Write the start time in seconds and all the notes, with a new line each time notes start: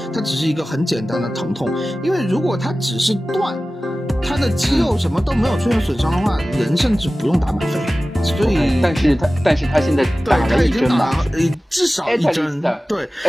Already playing: C3 F3 G3 C4 F4 G4 C5
1.12 C4 F4 G4 C5
1.66 C4 F4 G4 C5
3.28 C4 F4 G4 C5
3.82 C4 F4 G4 C5
4.09 F1 C4 F4 G4 C5, muted clean electric guitar stroke, kick, closed hi-hat, shaker
4.23 G3 C4 F4, shaker
4.36 F2 G3 C4 F4, clap, open hi-hat, shaker
4.50 muted clean electric guitar stroke, shaker
4.63 C2, muted clean electric guitar stroke, kick, clap, closed hi-hat, shaker
4.77 muted clean electric guitar stroke, shaker
4.91 F2, open hi-hat, shaker
5.04 muted clean electric guitar stroke, shaker
5.17 F1, muted clean electric guitar stroke, kick, closed hi-hat, shaker
5.31 F1 G3 C4 F4, shaker
5.44 F2 G3 C4 F4 G4 D5, open hi-hat, shaker
5.58 muted clean electric guitar stroke, shaker
5.71 F2 G3 C4 F4, kick, clap, closed hi-hat, shaker
5.85 muted clean electric guitar stroke, shaker
5.99 C2 C4 F4 G4 D5, muted clean electric guitar stroke, open hi-hat, shaker
6.12 G3 C4 F4, shaker
6.26 D2 D3 A3 E4 F4 A4 D5 E5, kick, closed hi-hat, shaker
6.39 F3 A3 E4, shaker
6.52 D3 F3 A3 E4, clap, open hi-hat, shaker
6.66 muted clean electric guitar stroke, shaker
6.80 A1, muted clean electric guitar stroke, kick, clap, closed hi-hat, shaker
6.93 muted clean electric guitar stroke, shaker
7.07 D3, open hi-hat, shaker
7.20 muted clean electric guitar stroke, shaker
7.34 D2, muted clean electric guitar stroke, kick, closed hi-hat, shaker
7.47 D2, muted clean electric guitar stroke, shaker
7.61 D3 F3 A3 E4 F4 A4 E5, open hi-hat, shaker
7.74 F3 A3 E4, shaker
7.88 D3 F3 A3 E4, kick, clap, closed hi-hat, shaker
8.01 muted clean electric guitar stroke, shaker
8.15 E2 E4 F4 A4 D5, muted clean electric guitar stroke, open hi-hat, shaker
8.28 F3 A3 E4, shaker
8.42 F1 C3 G3 C4 F4 G4 C5, muted clean electric guitar stroke, kick, closed hi-hat, shaker
8.55 G3 C4 F4, shaker
8.69 F2 G3 C4 F4, clap, open hi-hat, shaker
8.82 muted clean electric guitar stroke, shaker
8.96 C2, muted clean electric guitar stroke, kick, clap, closed hi-hat, shaker
9.09 muted clean electric guitar stroke, shaker
9.23 F2, open hi-hat, shaker
9.36 muted clean electric guitar stroke, shaker
9.50 F1, muted clean electric guitar stroke, kick, closed hi-hat, shaker
9.63 F1 G3 C4 F4, shaker
9.77 F2 G3 C4 F4 G4 C5, open hi-hat, shaker
9.90 muted clean electric guitar stroke, shaker
10.04 F2 G3 C4 F4, kick, clap, closed hi-hat, shaker
10.18 muted clean electric guitar stroke, shaker
10.31 C2 C3 E3 G3 C4 E4 G4 C5, muted clean electric guitar stroke, open hi-hat, shaker
10.44 G3 C4 E4, shaker
10.58 kick, closed hi-hat, shaker
10.71 G3 C4 E4, shaker
10.85 C3 G3 C4 E4, open hi-hat, shaker
10.99 muted clean electric guitar stroke, shaker
11.12 G1, muted clean electric guitar stroke, kick, clap, closed hi-hat, shaker
11.26 muted clean electric guitar stroke, shaker
11.40 C3, open hi-hat, shaker